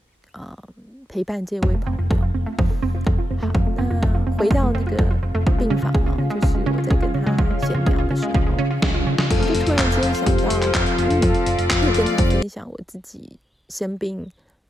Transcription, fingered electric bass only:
1.63 1.72 F2 medium
1.87 1.96 F1 medium
1.99 2.08 F1 medium
2.11 2.30 F2 medium
2.35 2.44 F1 medium
2.59 2.68 F2 medium
2.83 3.02 F1 medium
3.07 3.16 F2 medium
3.31 3.40 F1 medium
3.43 3.52 F1 medium
3.55 3.64 F2 medium
3.79 3.88 F1 medium
3.91 4.00 F1 loud
4.03 4.22 F2 medium
4.27 4.36 F1 medium
4.51 4.70 F2 medium
4.75 4.94 F1 medium
4.99 5.18 F2 medium
5.23 5.32 F1 medium
5.34 5.44 F1 medium
5.47 5.56 C#2 medium
5.71 5.80 C#3 medium
5.83 5.92 C#3 medium
5.95 6.14 C#2 medium
6.18 6.28 C#3 medium
6.43 6.52 C#2 medium
6.67 6.86 C#3 medium
6.91 7.00 C#2 medium
7.14 7.24 C#3 medium
7.26 7.36 C#3 medium
7.39 7.48 C#2 medium
7.62 7.72 C#3 medium
7.74 7.84 C#3 loud
7.86 8.06 C#2 medium
8.10 8.20 C#3 medium
8.35 8.54 C#2 medium
8.59 8.78 C#3 medium
8.82 9.02 C#2 medium
9.07 9.16 C#3 medium
9.19 9.28 C#3 medium
9.31 9.40 F2 medium
9.54 9.64 F1 medium
9.67 9.76 F1 loud
9.79 9.98 F2 medium
10.02 10.12 F1 medium
10.26 10.36 F2 medium
10.50 10.70 F1 medium
10.75 10.84 F2 medium
10.98 11.08 F1 medium
11.10 11.20 F1 medium
11.23 11.32 F2 medium
11.46 11.56 F1 medium
11.58 11.68 F1 loud
11.71 11.90 F2 medium
11.94 12.04 F1 medium
12.19 12.38 F2 medium

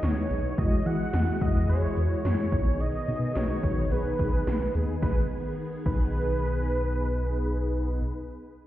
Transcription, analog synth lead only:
0.03 0.60 C#5 medium
0.58 0.88 D#5 loud
0.86 1.43 F#5 loud
1.41 1.69 D#5 loud
1.69 2.21 C#5 medium
2.25 2.82 C#5 medium
2.80 3.37 D#5 medium
3.36 3.93 C#5 medium
3.92 4.75 B4 medium
5.02 5.18 B4 medium
5.86 8.01 B4 loud

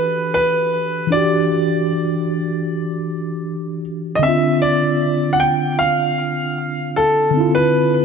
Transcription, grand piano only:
0.00 0.33 B4 medium
0.34 1.08 B4 medium
1.12 3.80 D5 medium
4.15 4.23 D#5 medium
4.23 4.59 E5 loud
4.62 5.29 D5 medium
5.33 5.40 F#5 medium
5.40 5.76 G5 medium
5.79 6.99 F5 loud
6.96 7.50 A4 medium
7.55 8.04 B4 medium

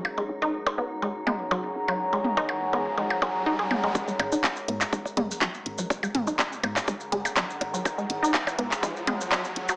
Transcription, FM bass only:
0.29 0.45 G#1 medium
0.78 0.93 G#2 medium
1.27 1.42 F#1 medium
1.76 1.91 G#1 medium
2.24 2.40 G#1 medium
2.73 2.89 G#2 medium
3.22 3.37 F#1 medium
3.71 3.86 G#1 medium
4.19 4.35 G#1 loud
4.68 4.84 G#2 medium
5.17 5.32 F#1 medium
5.66 5.81 G#1 medium
6.15 6.30 G#1 medium
6.63 6.79 G#2 medium
7.12 7.28 F#1 medium
7.61 7.76 G#1 medium
8.10 8.25 G#1 loud
8.59 8.74 G#2 medium
9.07 9.23 F#1 medium
9.56 9.72 G#1 medium

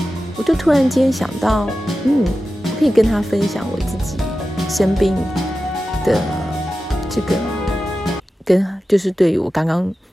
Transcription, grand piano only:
0.00 1.46 G#3 medium
0.00 1.46 A#3 soft
0.00 1.46 F4 medium
1.45 1.50 F5 medium
1.51 1.70 D#5 medium
1.68 2.04 C#5 loud
2.08 2.34 A#3 medium
2.08 2.34 B3 soft
2.08 2.34 F#4 medium
2.08 2.27 B4 medium
4.19 4.75 F#3 medium
4.19 4.75 C#4 soft
4.19 4.40 D#5 medium
4.19 4.75 F5 medium
4.40 4.78 C#5 medium
4.80 4.97 C#5 medium
5.36 5.62 G#5 medium
5.63 5.75 F#5 medium
5.74 5.88 G#5 medium
5.88 6.01 A#5 medium
6.02 6.14 A5 medium
6.15 6.27 G#5 medium
6.26 6.39 F#5 medium
6.40 6.51 F5 medium
6.54 6.59 F#5 medium
6.67 6.79 G#5 medium
6.80 6.92 F#5 medium
6.91 7.45 F3 medium
6.91 7.46 B3 soft
6.91 7.46 D#4 medium
6.91 7.31 F5 medium
7.31 7.43 D#5 medium
7.45 7.55 C#5 medium
7.56 7.69 B4 medium
7.69 7.86 F3 soft
7.69 7.86 B3 soft
7.69 7.86 D#4 soft
7.69 8.09 D#5 medium
8.09 8.20 C#5 medium

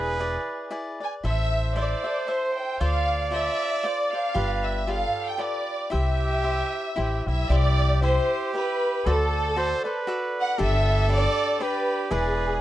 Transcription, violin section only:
0.00 0.69 G#4 medium
1.03 1.13 G#5 medium
1.26 1.74 E5 medium
1.79 2.30 D5 medium
2.30 2.58 C5 medium
2.57 2.81 G5 medium
2.79 3.28 F5 loud
3.34 3.85 E5 loud
3.85 4.13 D5 medium
4.14 4.65 F5 loud
4.65 4.88 E5 medium
4.89 5.28 F5 loud
5.28 5.40 G5 medium
5.41 5.92 D5 medium
5.92 7.22 E5 medium
7.27 7.49 E5 medium
7.50 8.02 D5 loud
8.03 8.51 C5 loud
8.55 9.07 B4 loud
9.09 10.09 A4 loud
10.41 10.60 F#5 loud
10.63 11.08 E5 loud
11.12 11.61 D5 loud
11.64 12.13 B4 loud
12.13 12.60 G#4 medium

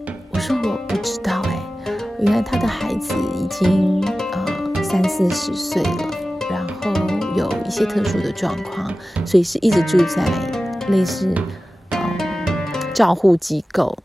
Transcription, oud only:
0.35 0.49 D#4 medium
0.50 0.63 D4 medium
0.63 0.91 C4 medium
0.90 0.94 A#3 medium
0.95 1.03 G#3 medium
1.04 1.32 A#3 medium
1.30 1.42 C4 medium
1.44 1.87 C4 medium
1.86 1.99 G#3 medium
1.99 2.28 A#3 medium
2.26 2.53 C4 medium
2.53 2.67 F4 medium
2.68 2.80 D#4 medium
2.81 3.09 D4 medium
3.10 3.50 C4 medium
3.51 3.63 D4 medium
3.64 4.02 D4 medium
4.02 4.06 C4 medium
4.06 4.21 A#3 medium
4.19 4.47 C4 medium
4.47 4.75 D4 medium
4.76 4.89 G4 loud
4.90 5.04 F4 medium
5.04 5.31 D#4 medium
5.32 5.71 D4 medium
5.72 5.84 D#4 medium
5.84 5.98 F4 medium
5.99 6.12 D#4 medium
6.12 6.41 D4 medium
6.41 6.82 C4 medium
6.82 6.95 D4 medium
6.95 7.08 D#4 medium
7.08 7.21 D4 medium
7.21 7.48 C4 medium
7.51 7.79 A#3 medium
7.77 8.06 G#3 medium
8.05 8.11 G3 medium
8.12 8.19 G3 soft
8.20 8.27 G3 soft
8.28 8.34 G3 soft
8.35 8.42 G3 soft
8.43 8.49 G3 soft
8.50 8.56 G3 medium
8.58 8.64 G3 soft
8.65 8.71 G3 soft
8.72 8.80 G3 soft
9.72 9.99 D#4 loud
9.99 10.26 D4 medium
10.26 10.55 C4 loud
10.53 10.80 A#3 medium
10.81 11.32 C4 medium
11.93 12.19 F4 loud
12.20 12.47 D#4 medium
12.47 12.65 D4 loud
12.67 12.74 D4 medium
12.74 12.99 C4 medium

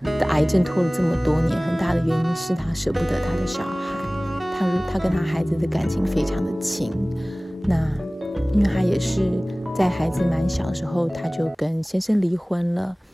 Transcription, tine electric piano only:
0.00 0.34 C#3 medium
0.00 0.35 B3 medium
0.04 0.36 D#4 medium
0.04 0.37 E4 medium
0.04 0.38 F#4 medium
0.36 1.64 C#3 medium
0.36 1.65 B3 medium
0.36 1.66 D#4 medium
0.42 1.67 E4 medium
0.42 1.68 G#4 medium
2.89 3.23 F#3 medium
2.89 3.24 C#4 medium
2.94 3.26 E4 medium
2.94 3.27 A4 medium
3.25 4.53 F#3 medium
3.25 4.55 C#4 medium
3.31 4.56 E4 medium
3.31 4.58 F#4 medium
5.06 5.72 D#3 medium
5.06 5.73 D4 medium
5.12 5.75 F4 medium
5.12 5.76 G4 medium
5.78 6.12 F#3 medium
5.78 6.14 C#4 medium
5.84 6.15 E4 medium
5.84 6.16 A4 medium
6.15 7.43 F#3 medium
6.15 7.44 C#4 medium
6.20 7.45 E4 medium
6.20 6.29 G#4 medium
6.29 7.50 A4 medium
7.99 8.21 F#4 soft
7.99 8.20 D5 medium
8.21 8.35 E4 medium
8.21 8.35 C#5 medium
8.35 8.57 D4 medium
8.35 8.56 B4 medium
8.57 8.92 C#4 medium
8.57 8.92 A4 medium
8.67 9.01 B2 medium
8.67 9.02 A3 medium
8.72 9.04 D#4 medium
8.72 9.05 C#5 medium
9.03 10.14 B2 medium
9.03 10.15 A3 medium
9.08 10.17 D#4 medium
9.08 9.17 F#4 medium
9.17 9.49 G#4 medium
9.66 9.79 D#5 soft
9.66 9.79 B5 medium
9.79 10.01 C#5 medium
9.79 10.01 A5 medium
10.01 10.36 A4 soft
10.01 10.36 F#5 medium
10.12 11.40 C#3 medium
10.12 11.41 B3 medium
10.17 11.43 E4 medium
10.17 10.90 C#5 loud
11.10 11.24 G#4 medium
11.10 11.23 E5 medium
11.24 11.45 F#5 medium
11.46 11.55 G#4 medium
11.46 11.55 E5 medium

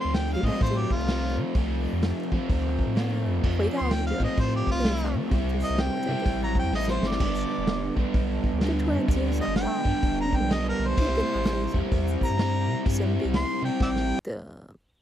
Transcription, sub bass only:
0.05 0.37 D2 medium
0.43 0.50 A2 medium
0.61 0.86 A2 loud
0.99 1.38 C2 medium
1.37 1.44 F3 loud
1.55 1.87 C2 medium
1.93 2.13 F2 loud
2.32 2.39 F3 medium
2.49 2.81 D2 loud
2.87 3.27 A2 medium
3.26 3.40 F2 loud
3.44 3.68 F2 loud
3.81 4.13 D2 medium
4.20 4.27 A2 medium
4.38 4.62 A2 medium
4.75 5.16 C2 medium
5.14 5.21 F3 medium
5.32 5.64 C2 loud
5.70 5.90 C2 medium
6.08 6.16 C3 medium
6.26 6.58 A1 medium
6.64 6.72 E2 medium
6.72 6.99 A1 medium
7.02 7.18 G1 medium
7.20 7.45 G1 loud
7.58 7.90 E1 medium
7.97 8.04 B1 medium
8.14 8.39 B1 medium
8.53 8.92 D2 medium
8.91 8.98 G2 loud
9.09 9.41 D2 loud
9.47 9.67 G1 medium
9.85 9.93 G2 medium
10.02 10.35 E1 loud
10.41 10.73 B1 medium
10.79 10.94 B1 loud
10.98 11.22 C2 medium
11.35 11.68 A1 medium
11.74 11.82 E2 medium
11.92 12.17 E2 medium
12.30 12.69 G2 medium
12.67 12.75 C3 loud
12.86 13.19 G2 loud
13.25 13.45 C2 medium
13.62 13.70 C3 medium
13.80 14.13 A1 loud

